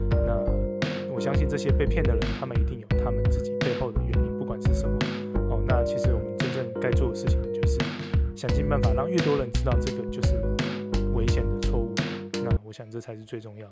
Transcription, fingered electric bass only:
Already playing: G1
0.47 G1
1.87 G#1
2.91 G#1
3.80 muted fingered electric bass stroke
3.96 B1
4.50 muted fingered electric bass stroke
4.65 G#1
5.35 G1
8.49 G#1
9.38 muted fingered electric bass stroke
9.54 B1
10.08 muted fingered electric bass stroke
10.24 G#1
10.93 G1
11.63 G1

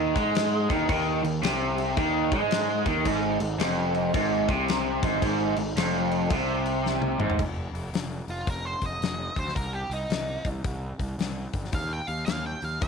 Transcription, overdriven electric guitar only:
Already playing: D#3
0.15 G#3
0.69 D#3
0.89 D#3
1.23 D#3
1.42 C3
1.97 D#3
2.31 G#3
2.85 D#3
3.05 G#2
3.40 G#2
3.59 F2
4.14 G#2
4.49 C3
5.04 G#2
5.23 G#2
5.57 G#2
5.77 F2
6.31 C3
7.20 G#2

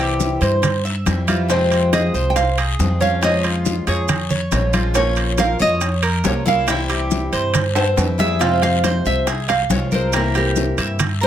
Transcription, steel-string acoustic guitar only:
Already playing: C3 E3 G3 C4 E4
0.62 muted steel-string acoustic guitar stroke
1.05 E3 G3 C4 E4
1.27 E3 G3 C4 E4
1.48 C3 F3 G#3 C4 F4
2.36 muted steel-string acoustic guitar stroke
2.79 F3 G#3 C4 F4
3.00 F3 G#3 C4 F4
3.21 C#3 F3 G#3 C#4 F4
4.08 muted steel-string acoustic guitar stroke
4.51 F3 G#3 C#4 F4
4.73 F3 G#3 C#4 F4
4.94 F3 A#3 C#4 F4
5.81 muted steel-string acoustic guitar stroke
6.24 F3 A#3 C#4 F4
6.45 A#3 C#4 F4
6.67 C3 E3 G3 C4 E4
7.54 muted steel-string acoustic guitar stroke
7.96 E3 G3 C4 E4
8.18 E3 G3 C4 E4
8.39 C3 F3 G#3 C4 F4
9.27 muted steel-string acoustic guitar stroke
9.70 F3 G#3 C4 F4
9.91 F3 G#3 C4 F4
10.12 C3 E3 A#3 C4 E4
10.99 muted steel-string acoustic guitar stroke

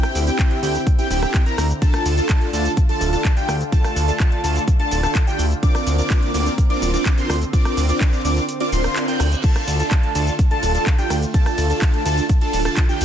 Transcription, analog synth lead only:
Already playing: G5
0.27 G5
0.63 G5
0.99 G5
1.11 G5
1.46 A#5
1.82 A5
2.18 A5
2.53 A5
2.89 A5
3.13 A5
3.37 G5
3.72 A5
4.08 A5
4.44 A5
4.79 A5
5.03 A5
5.27 G5
5.63 D6
5.99 D6
6.34 D6
6.70 D6
6.94 D6
7.18 C6
7.53 D6
7.89 D6
8.25 D6
8.61 D6
8.72 C6
9.08 G6
9.44 A5
9.80 A5
10.15 A5
10.51 A5
10.75 A5
10.98 G5
11.34 A5
11.70 A5
12.06 A5
12.41 A5
12.65 A5
12.89 G5

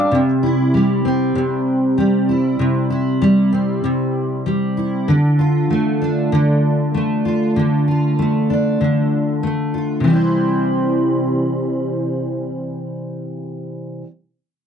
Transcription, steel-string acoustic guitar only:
Already playing: G3 D4 G4
0.11 C3
0.43 E4
0.74 G3
1.05 C4
1.35 C3
1.98 G3
2.29 E4
2.59 C3
2.90 E4
3.22 G3
3.52 C4
3.84 C3
4.46 G3
4.77 E4
5.08 D3
5.39 F4
5.70 A3
6.01 D4
6.32 D3
6.94 A3
7.25 F4
7.56 D3
7.88 F4
8.19 A3
8.50 D4
8.81 D3
9.43 A3
9.74 F4
10.00 C3 E3
10.07 G3 C4
10.13 E4 C5

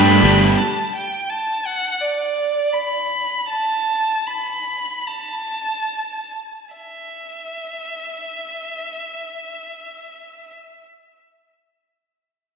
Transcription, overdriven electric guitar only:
Already playing: G3 A3 D4 G4
0.23 G3 A3 D4 G4

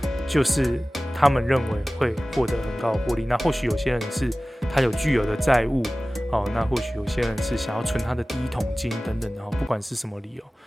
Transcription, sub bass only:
0.03 C#2
0.49 C#2
0.95 E2
2.17 A1
2.48 E1
2.94 F#1
3.40 E1
3.70 E1
4.62 F#1
4.93 E1
5.39 E1
5.85 B1
7.07 E1
7.38 C#2
7.84 D#2
8.30 C#2
8.60 C#2
9.52 B1

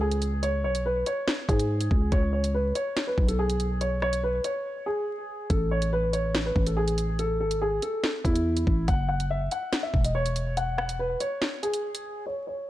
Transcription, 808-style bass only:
Already playing: C#2
0.64 B1
1.49 G#2
1.91 C#2
2.12 C#2
3.18 B1
5.50 A1
6.56 A1
7.40 G#1
8.25 E2
8.67 A1
8.88 F#1
9.94 E1

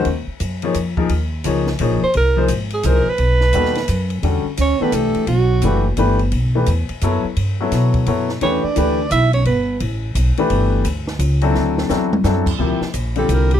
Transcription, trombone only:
4.59 C#4
4.82 B3
4.94 A3
5.28 F#3
8.41 C#4
8.62 D4
9.11 E4
9.33 C#4
9.45 B3

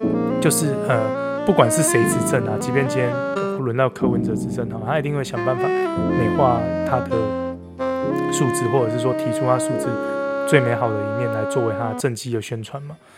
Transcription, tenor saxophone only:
Already playing: A3
0.14 A#3
0.31 C4
0.49 A#3
0.63 G#3
0.88 C4
1.15 C#4
1.38 D4
1.60 D#4
1.88 F4
2.12 E4
2.37 G3
2.60 B3
2.86 D4
3.12 C#4
3.36 G3
5.36 F4
5.57 F#4
5.86 E4
6.10 F4
6.36 E4
6.58 D#4
6.89 C#4
7.11 C4
7.79 C4
8.11 F4
8.79 D#4
9.84 C#4
10.83 C#4
11.82 B3

